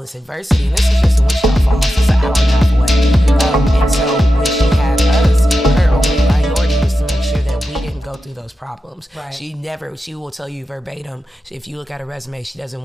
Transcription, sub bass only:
0.51 0.68 B1 loud
0.77 1.35 B1 medium
1.44 1.88 F#1 loud
1.96 2.28 B1 loud
2.35 2.80 B1 medium
2.88 3.46 B1 medium
3.54 3.99 F#1 loud
4.59 4.67 A1 loud
4.72 4.89 B1 loud
4.98 5.57 B1 medium
5.65 6.09 F#1 loud
6.17 6.49 B1 loud
6.56 7.01 B1 medium
7.09 7.67 B1 medium
7.75 8.20 F#1 loud
8.40 8.49 F#1 loud
8.54 8.62 E2 medium
8.67 8.75 B1 medium

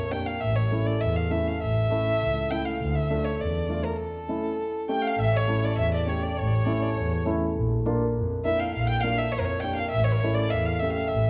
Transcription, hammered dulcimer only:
0.11 0.27 A#3 soft
0.11 0.27 D4 soft
0.11 0.27 G4 medium
0.71 0.87 A3 medium
0.71 0.87 C#4 soft
0.71 0.87 E4 medium
1.30 1.46 A3 medium
1.30 1.46 C#4 medium
1.30 1.46 E4 medium
1.90 2.06 A3 medium
1.90 2.06 C#4 soft
1.90 2.06 E4 medium
2.51 2.66 A3 medium
2.51 2.66 C#4 soft
2.51 2.66 E4 medium
3.10 3.25 A3 medium
3.10 3.25 D4 medium
3.10 3.26 F4 medium
3.69 3.84 A3 medium
3.69 3.84 D4 soft
3.69 3.85 F4 medium
4.28 4.44 A3 medium
4.28 4.44 C#4 medium
4.28 4.44 E4 medium
4.88 5.04 A3 medium
4.88 5.04 C#4 medium
4.88 5.04 G4 medium
5.48 5.63 A3 medium
5.48 5.63 C#4 medium
5.48 5.63 E4 medium
6.06 6.22 A3 soft
6.06 6.22 C#4 soft
6.06 6.22 G4 medium
6.65 6.81 A3 medium
6.65 6.81 C#4 medium
6.65 6.82 E4 medium
7.25 7.41 A3 medium
7.25 7.41 C#4 medium
7.25 7.41 E4 medium
7.85 8.00 A#3 medium
7.85 8.01 D4 medium
7.85 8.01 F4 medium
8.44 8.60 A#3 medium
8.44 8.60 D4 medium
8.44 8.60 E4 medium
9.04 9.19 A#3 medium
9.04 9.19 D4 medium
9.04 9.19 F4 medium
9.63 9.78 A#3 soft
9.63 9.78 D4 soft
9.63 9.78 G4 medium
10.23 10.38 A3 medium
10.23 10.38 C#4 medium
10.23 10.38 E4 medium
10.81 10.96 A3 medium
10.81 10.96 C#4 soft
10.81 10.97 G4 soft

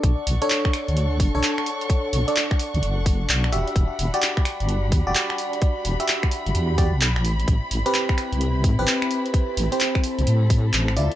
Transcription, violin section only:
0.04 7.21 D4 medium
0.04 3.49 A4 medium
0.04 7.21 F#5 medium
0.04 3.49 C#6 medium
3.52 9.07 G3 medium
3.52 10.93 B5 medium
7.24 10.93 C4 medium
7.24 10.93 E4 medium
9.11 11.15 A4 medium
10.97 11.15 C5 medium
10.97 11.15 E5 medium

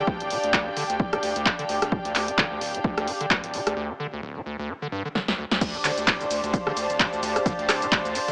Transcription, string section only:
0.00 3.77 D4 medium
0.00 3.77 G4 medium
0.00 3.77 D5 medium
0.00 3.77 F5 medium
0.00 3.77 G5 medium
5.61 8.31 D4 medium
5.70 8.31 G4 medium
5.84 8.31 C5 medium
6.22 8.31 F5 medium
6.66 8.31 A5 medium

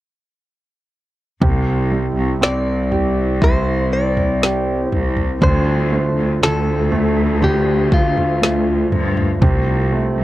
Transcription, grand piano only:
1.41 5.38 C3 medium
1.92 3.88 G3 soft
2.41 4.37 C4 soft
2.91 4.41 G4 medium
3.42 5.38 E4 medium
4.42 5.39 G4 medium
5.42 6.41 D3 medium
5.92 6.90 A3 soft
6.43 7.40 D3 medium
6.92 8.40 A3 medium
7.42 9.38 D3 medium
8.42 9.39 A3 soft
9.42 10.24 C3 medium
9.92 10.24 A3 medium

